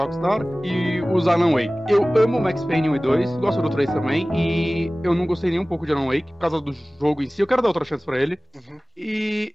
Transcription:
<<
  \new Staff \with { instrumentName = "Grand piano" } { \time 6/8 \key e \major \tempo 4. = 47 << { b'4. cis''8. dis''16 e''16 fis''16 | dis''8 e''8 fis''8 dis''8 e''8 fis''8 | <e gis e''>2.~ | <e gis e''>2. | } \\ { e'16 fis'16 gis'16 fis'16 e'16 dis'16 cis'4. | dis'16 e'16 fis'16 e'16 dis'16 cis'16 b8. cis'16 dis'16 e'16 | gis'2.~ | gis'2. | } >> }
  \new Staff \with { instrumentName = "Grand piano" } { \clef bass \time 6/8 \key e \major e8 cis8 b,8 a,4. | b,8 cis8 dis8 b,8 a,8 gis,8 | e,2.~ | e,2. | }
>>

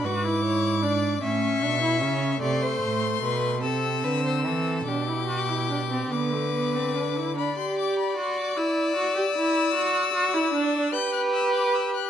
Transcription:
<<
  \new Staff \with { instrumentName = "Violin" } { \time 6/8 \key a \mixolydian \tempo 4. = 50 d'''4. cis'''4. | \key g \major c'''4. e'''4. | d'''4. d'''4. | b''16 c'''16 d'''16 b''16 c'''16 d'''16 e'''4.~ |
e'''4. g'''16 fis'''16 e'''16 d'''16 e'''16 fis'''16 | }
  \new Staff \with { instrumentName = "Violin" } { \time 6/8 \key a \mixolydian b'8 cis''8 d''8 e''4. | \key g \major d''16 c''8. b'8 a'8 b'16 c''16 a'8 | g'4. b'4. | d''2.~ |
d''4. g'4. | }
  \new Staff \with { instrumentName = "Viola" } { \time 6/8 \key a \mixolydian fis'16 e'8. d'8 cis'8 d'16 e'16 cis'8 | \key g \major a4. c'4. | d'16 e'16 fis'16 e'16 d'16 c'16 b16 a16 b16 c'16 d'16 e'16 | d'16 g'8. fis'8 e'8 fis'16 g'16 e'8 |
fis'8 fis'16 e'16 d'8 b'4. | }
  \new Staff \with { instrumentName = "Cello" } { \clef bass \time 6/8 \key a \mixolydian gis,4. a,8 b,8 cis8 | \key g \major c8 a,8 b,8 c8 d8 e8 | b,4. d4. | r2. |
r2. | }
>>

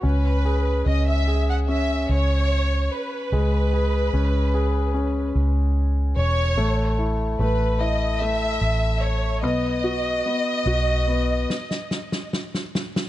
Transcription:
<<
  \new Staff \with { instrumentName = "Violin section" } { \time 4/4 \key cis \minor \tempo 4 = 73 b'4 dis''16 e''8 fis''16 e''8 cis''4 b'8~ | b'2~ b'8 r4 cis''8~ | cis''8 r8 b'8 dis''8 e''4 cis''8 dis''8~ | dis''2. r4 | }
  \new Staff \with { instrumentName = "Grand piano" } { \time 4/4 \key cis \minor cis'8 gis'8 cis'8 gis'8 cis'2 | gis8 gis'8 cis'8 gis'8 cis'2 | a8 e'8 a8 e'8 a4. b8 | fis'8 b8 fis'8 b8 r2 | }
  \new Staff \with { instrumentName = "Fingered electric bass" } { \clef bass \time 4/4 \key cis \minor cis,4 cis,4. cis,4 r8 | cis,4 cis,4. cis,4 e,,8 | a,,4 a,,4. a,,4 b,,8~ | b,,8 r8 b,,4 r2 | }
  \new DrumStaff \with { instrumentName = "Drums" } \drummode { \time 4/4 r4 r4 r4 r4 | r4 r4 r4 r4 | r4 r4 r4 r4 | r4 r4 sn16 sn16 sn16 sn16 sn16 sn16 sn16 sn16 | }
>>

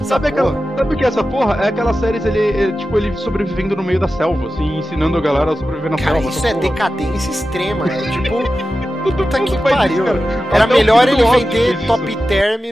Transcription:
<<
  \new Staff \with { instrumentName = "Analog synth pad" } { \time 4/4 \key c \minor \tempo 4 = 116 << { <ees aes c' c''>1~ | <ees aes c' c''>1 | <ees g c' c''>1~ | <ees g c' c''>1~ |
<ees g c' c''>1~ | <ees g c' c''>1 | } \\ { f'1~ | f'1 | g'1~ | g'1 |
f'1~ | f'1 | } >> }
  \new Staff \with { instrumentName = "Analog synth bass" } { \clef bass \time 4/4 \key c \minor r16 f,,16 r16 f,,16 r8 f,,16 f,,16 r16 f,,16 r16 f,,16 r8 c,16 c,16 | r16 f,,16 r16 f,,16 r8 f,,16 f,,16 r16 f,,16 r16 f,,16 r8 f,16 f,,16 | r16 c,16 r16 c,16 r8 c,16 c,16 r16 c,16 r16 c,16 r8 g,,16 g,,16 | r16 c,16 r16 c,16 r8 c,16 c,16 r16 c,16 r16 c,16 r8 c,16 c,16 |
r16 c,16 r16 c,16 r8 c,16 c,16 r16 c,16 r16 c,16 r8 g,,16 g,,16 | r16 c,16 r16 c,16 r8 c,16 c,16 r16 g,,16 r16 g,,16 r8 c,16 c,16 | }
>>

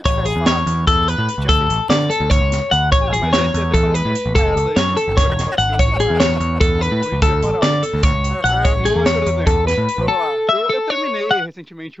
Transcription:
<<
  \new Staff \with { instrumentName = "Clean electric guitar" } { \time 7/8 \key a \major \tempo 4 = 147 cis''8 gis'8 cis''4 a'8 b'4 | a'4 d''8 a'8 cis''4 fis''8 | cis''8 gis'8 cis''4 a'8 b'4 | a'4 cis''8 a'8 cis''4 fis''8 |
cis''8 gis'8 cis''4 a'8 b'4 | a'4 d''8 a'8 cis''4 fis''8 | cis''8 gis'8 cis''4 a'8 b'4 | a'4 e''8 a'8 cis''4 fis''8 | }
  \new Staff \with { instrumentName = "Picked electric bass" } { \clef bass \time 7/8 \key a \major a,,8. e,8. e,8 e,8. a,16 r16 cis,16 | d,8 a,,16 r16 d8 r16 d,8 cis,8 r16 d,8 | a,,8. e,8. e,8 e,8. a,16 r16 a,,16 | fis,,8 cis,16 r16 fis,8 r16 fis,,8 e,,8 r16 gis,,8 |
a,,8. e,8. e,8 e,8. a,16 r16 cis,16 | d,8 a,,16 r16 d8 r16 d,8 cis,8 r16 bes,,8 | a,,8. e,8. e,8 e,8. a,16 r16 a,,16 | r2. r8 | }
  \new DrumStaff \with { instrumentName = "Drums" } \drummode { \time 7/8 <hh bd>8 hh8 <hh sn>8 hh8 <hh bd>8 hh8 hh8 | <hh bd>8 hh8 <hh sn>8 hh8 <hh bd>8 <hh sn>8 hh8 | <hh bd>8 hh8 <hh sn>8 hh8 <hh bd>8 hh8 hh8 | <hh bd>8 hh8 <hh sn>8 hh8 <hh bd sn>8 <hh sn>8 hh8 |
<hh bd>8 hh8 <hh sn>8 hh8 <hh bd>8 hh8 hh8 | <hh bd>8 hh8 <hh sn>8 hh8 <hh bd>8 hh8 hh8 | <hh bd>8 hh8 <hh sn>8 hh8 <hh bd>8 <hh sn>8 hh8 | r4 r4 r4. | }
>>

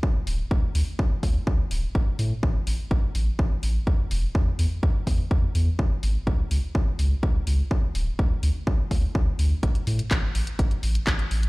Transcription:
<<
  \new Staff \with { instrumentName = "Sub bass" } { \clef bass \time 4/4 \key cis \phrygian \tempo 4 = 125 d,8 d,,8 d,8 d,8 d,8 d,8 d,8 d,,8 | a,,8 a,8 a,,8 a,,8 a,,8 a,,8 a,,8 a,,8 | e,8 e,,8 e,8 e,8 e,8 e,8 e,8 e,8 | cis,8 gis,,8 cis,8 cis,8 cis,8 cis,8 cis,8 cis,8 |
d,8 d,,8 d,8 d,8 d,8 d,8 d,8 d,8 | a,,8 a,8 a,,8 a,,8 a,,8 a,,8 a,,8 a,,8 | }
  \new DrumStaff \with { instrumentName = "Drums" } \drummode { \time 4/4 bd8 hho8 bd8 hho8 bd8 <hho bd>8 bd8 hho8 | bd8 hho8 bd8 hho8 bd8 hho8 bd8 hho8 | bd8 hho8 bd8 hho8 bd8 <hho bd>8 bd8 hho8 | bd8 hho8 bd8 hho8 bd8 hho8 bd8 hho8 |
bd8 hho8 bd8 hho8 bd8 <hho bd>8 bd8 hho8 | <hh bd>16 hh16 hho16 hh16 <hc hh bd>8 hho16 hh16 <hh bd>16 hh16 hho16 hh16 <hc hh bd>16 hh16 hho16 hh16 | }
>>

